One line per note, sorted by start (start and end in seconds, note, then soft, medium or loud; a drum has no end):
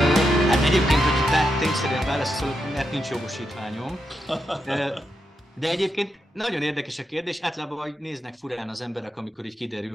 0.00 0.88 F2 medium
0.00 0.88 C3 medium
0.00 0.89 D#3 loud
0.00 0.90 A3 loud
0.00 0.90 D#4 loud
0.00 0.16 F4 medium
0.16 0.45 C2 loud
0.16 0.53 F4 loud
0.16 snare loud
0.16 ride medium
0.53 0.83 C2 medium
0.53 ride medium
0.73 snare soft
0.89 1.20 C2 medium
0.89 3.88 C3 medium
0.89 3.89 G3 medium
0.89 3.91 A#3 medium
0.89 3.92 E4 loud
0.89 1.27 C6 loud
0.89 kick loud
0.89 ride medium
1.28 1.57 C2 medium
1.28 1.46 A5 medium
1.28 ride medium
1.65 1.95 G2 medium
1.65 1.84 C6 medium
1.65 snare loud
1.65 ride loud
1.85 2.03 G5 medium
2.02 2.32 G2 medium
2.02 2.21 E5 medium
2.02 kick medium
2.02 ride medium
2.21 2.40 A5 medium
2.40 2.69 A#2 loud
2.40 2.59 G5 medium
2.40 kick loud
2.40 ride loud
2.58 2.77 D5 medium
2.76 3.07 A#2 medium
2.76 2.95 C5 loud
2.76 kick medium
2.76 ride medium
2.96 3.14 E5 medium
3.13 3.44 G2 medium
3.13 3.32 D5 medium
3.13 snare loud
3.13 ride loud
3.33 3.52 A4 loud
3.51 3.81 G2 medium
3.51 4.24 C5 medium
3.51 ride medium
3.71 snare soft
3.88 4.19 C2 loud
3.88 6.85 C3 medium
3.88 6.86 G3 loud
3.88 6.87 A#3 loud
3.88 kick loud
3.88 ride loud
3.92 6.87 E4 loud
4.26 4.56 C2 medium
4.26 ride medium
4.63 4.93 G2 medium
4.63 snare loud
4.63 ride medium
5.01 5.31 G2 medium
5.01 kick medium
5.01 ride medium
5.39 5.68 A#2 medium
5.39 kick loud
5.39 ride medium
5.76 6.05 A#2 medium
5.76 kick medium
5.76 ride medium
6.13 6.43 G2 loud
6.13 high tom medium
6.50 6.80 G2 medium
6.50 mid tom loud
6.70 kick medium